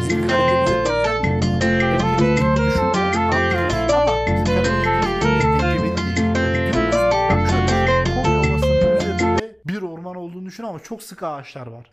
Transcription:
Already playing: F2 F4
0.09 C3 F3 A3 C4 F4, high conga, claves, maracas
0.29 C4 C5, high conga, maracas
0.48 high conga, claves, maracas
0.66 A#1 F3 A3 C4 F4, high conga, maracas
0.85 D5, muted nylon-string guitar stroke, high conga, maracas
0.90 A#4
1.04 A4, high conga, maracas
1.23 F1 D3 A3 D4 F4, high conga, claves, maracas
1.42 F4, high conga, maracas
1.61 C3 F3 A3 C4 F4, maracas
1.80 G4, high conga, claves, maracas
1.98 F4, high conga, maracas
2.03 A4
2.17 D2 F3 A3 C4 F4 A4 B4, maracas
2.37 muted nylon-string guitar stroke, high conga, low conga, claves, maracas
2.41 C5
2.56 A#4 C5, high conga, maracas
2.75 F2 D3 A3 C4 F4 A4, high conga, maracas
2.94 F4 G4, high conga, maracas
3.12 C3 F3 A3 C4 F4 A4, claves, maracas
3.32 C4 G4, high conga, maracas
3.51 high conga, claves, maracas
3.55 F4
3.69 A#1 F3 A3 C4 E4 F4, high conga, maracas
3.89 D4 D5, muted nylon-string guitar stroke, high conga, maracas
4.07 A4, high conga, maracas
4.27 F1 D3 A3 D4 F4, high conga, claves, maracas
4.45 F4 B4, high conga, maracas
4.64 C3 F3 A3 C4 F4, maracas
4.69 C5
4.83 A4, high conga, claves, maracas
5.02 F4 G4, high conga, maracas
5.21 D2 F3 A3 C4 F4 A4 A#4, high conga, maracas
5.40 muted nylon-string guitar stroke, high conga, low conga, claves, maracas
5.44 A4
5.59 F4 C5, high conga, maracas
5.78 F2 D3 A3 C4 F4, high conga, maracas
5.97 F4, high conga, maracas
6.16 C3 F3 A3 C4 F4, high conga, claves, maracas
6.35 C4, high conga, maracas
6.54 high conga, claves, maracas
6.73 A#1 F3 A3 C4 E4 F4, high conga, maracas
6.92 F4 D5, muted nylon-string guitar stroke, high conga, maracas
7.11 G4 A4, high conga, maracas
7.30 F1 D3 A3 D4 F4 A4, high conga, claves, maracas
7.49 F4 F#4, high conga, maracas
7.68 C3 F3 A3 C4 F4, maracas
7.72 G4
7.87 C5, high conga, claves, maracas
8.05 F4, high conga, maracas
8.24 D2 F3 A3 C4 F4 A4, high conga, maracas
8.43 muted nylon-string guitar stroke, high conga, low conga, claves, maracas
8.62 C5, high conga, maracas
8.81 F2 D3 A3 C4 F4, high conga, maracas
9.00 F4, high conga, maracas
9.18 C3 F3 A3 C4 F4 A4, high conga, claves, maracas

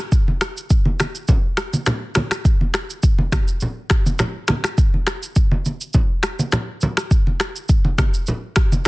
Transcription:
0.12 kick, shaker
0.28 high conga
0.41 finger snap, cross-stick, shaker
0.57 shaker
0.70 kick, shaker
0.85 high conga
1.00 finger snap, cross-stick, high conga, shaker
1.15 shaker
1.28 kick, low conga, shaker
1.57 finger snap, cross-stick, shaker
1.73 high conga, shaker
1.86 finger snap, cross-stick, low conga, shaker
2.15 finger snap, cross-stick, high conga, low conga, shaker
2.31 finger snap, cross-stick, shaker
2.45 kick, shaker
2.61 high conga
2.74 finger snap, cross-stick, shaker
2.90 shaker
3.03 kick, shaker
3.18 high conga
3.32 finger snap, kick, cross-stick, high conga, shaker
3.48 shaker
3.61 low conga, shaker
3.90 finger snap, kick, cross-stick, shaker
4.06 high conga, shaker
4.19 finger snap, cross-stick, low conga, shaker
4.48 finger snap, cross-stick, high conga, low conga, shaker
4.64 finger snap, cross-stick, shaker
4.78 kick, shaker
4.94 high conga
5.07 finger snap, cross-stick, shaker
5.23 shaker
5.36 kick, shaker
5.51 high conga
5.65 high conga, shaker
5.81 shaker
5.94 kick, low conga, shaker
6.23 finger snap, cross-stick, shaker
6.39 high conga, shaker
6.52 finger snap, cross-stick, low conga, shaker
6.81 high conga, low conga, shaker
6.97 finger snap, cross-stick, shaker
7.11 kick, shaker
7.27 high conga
7.40 finger snap, cross-stick, shaker
7.56 shaker
7.69 kick, shaker
7.85 high conga
7.98 finger snap, kick, cross-stick, high conga, shaker
8.14 shaker
8.27 low conga, shaker
8.56 finger snap, kick, cross-stick, shaker
8.72 high conga, shaker

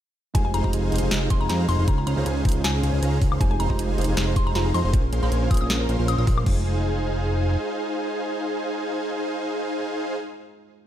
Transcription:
0.34 F1 G#3 D#4 F4 G4 G#4 C5 F5 G#5, kick, closed hi-hat
0.45 G#5
0.54 F1 D#4 G#4 C5 F5 A#5 C6, closed hi-hat
0.63 F1 G#3 D#4 F4 G4 G#4 C5 F5 A#5, kick
0.73 F1 D#4 G#4 C5 F5 G#5, closed hi-hat
0.90 F1 G#3 D#4 F4 G4 G#4 C5 F5 C6, closed hi-hat
0.96 closed hi-hat
0.98 D#4 C5, closed hi-hat
1.02 F1 G#4 F5 G#5
1.11 F1 D#4 G#4 C5 F5 A#5, snare, closed hi-hat
1.30 F1 D#4 G#4 C5 F5 G#5 C6, kick, closed hi-hat
1.41 F1 D#4 G#4 C5 F5 G#5 A#5
1.49 F2 D#4 G#4 C5 F5 A#5, snare, closed hi-hat
1.69 F1 D#4 G#4 C5 F5 A#5 C6, open hi-hat
1.79 F1 D#4 G#4 C5 F5 C6
1.86 C#2 G#3 C#4 D#4 F4 G#4 C5 F5 G#5 A#5, kick, closed hi-hat
1.98 A#5
2.07 C#2 C#4 G#4 C5 F5 A#5 C6, closed hi-hat
2.16 C#2 G#3 C#4 D#4 F4 G#4 C5 F5 A#5
2.26 C#2 C#4 G#4 C5 F5 G#5, closed hi-hat
2.43 C#2 G#3 C#4 D#4 F4 G#4 C5 F5 C6, kick, closed hi-hat
2.47 C5, closed hi-hat
2.52 C#2 C#4 G#4 C5 F5 G#5, closed hi-hat
2.64 C#2 C#4 G#4 C5 F5 G#5 A#5, snare, closed hi-hat
2.83 C#2 C#4 G#4 C5 F5 G#5, closed hi-hat
2.93 C#2 C#4 G#4 C5 F5 G#5
3.02 C#2 C#4 G#4 C5 F5 A#5, closed hi-hat
3.21 C#2 C#4 G#4 C5 F5 A#5, kick, open hi-hat
3.32 C#2 C#4 G#4 C5 F5 C6, high woodblock
3.40 F1 G#3 D#4 F4 G4 G#4 C5 F5 G#5, kick, closed hi-hat
3.51 G#4 G#5
3.60 F1 D#4 G#4 C5 F5 A#5 C6, closed hi-hat
3.69 F1 G#3 D#4 F4 G4 G#4 C5 F5 A#5, kick
3.79 F1 D#4 G#4 C5 F5 G#5, closed hi-hat
3.96 F1 G#3 D#4 F4 G4 G#4 C5 F5 C6, closed hi-hat
4.01 closed hi-hat
4.04 F1 D#4 G#4 F5 G#5, closed hi-hat
4.08 C5
4.17 F1 D#4 G#4 C5 F5 A#5, snare, closed hi-hat
4.27 C5
4.36 F1 D#4 G#4 C5 F5 G#5 C6, kick, closed hi-hat
4.47 F1 D#4 G#4 C5 F5 G#5 A#5
4.55 F1 D#4 F4 G#4 C5 F5 A#5, snare, closed hi-hat
4.66 G#4
4.74 F2 D#4 G#4 C5 F5 A#5 C6, open hi-hat
4.85 F1 D#4 G#4 C5 F5 C6
4.93 A#1 A#3 C#4 F4 G#4 A#4 C5 F5 G#5, kick, closed hi-hat
5.13 A#1 C#4 G#4 A#4 C5 F5 C6, closed hi-hat
5.22 A#1 A#3 C#4 F4 G#4 A#4 C5 F5 A#5 C6
5.32 A#1 C#4 A#4 C5 F5 G#5, closed hi-hat
5.42 C5
5.48 A#1 A#3 C#4 F4 G#4 A#4 C5 F5 C6 D#6, kick, closed hi-hat
5.52 C5, closed hi-hat
5.57 A#1 D#6, closed hi-hat
5.61 C#4 A#4 C5 F5 G#5
5.70 A#1 C#4 G#4 A#4 C5 F5 A#5, snare, closed hi-hat
5.80 A#4
5.89 A#1 C#4 A#4 C5 F5 C6, closed hi-hat
5.99 A#1 C#4 F4 A#4 C5 F5 C6
6.08 F4 D#6, closed hi-hat
6.18 A#1 C#4 A#4 C5 F5 C6 D#6
6.27 A#1 C#4 A#4 C5 F5 C6 D#6, kick, open hi-hat
6.38 F4, high woodblock
6.43 F1 G#3 D#4 F4 G#4 C5 F5 G#5, kick, crash
6.49 C5

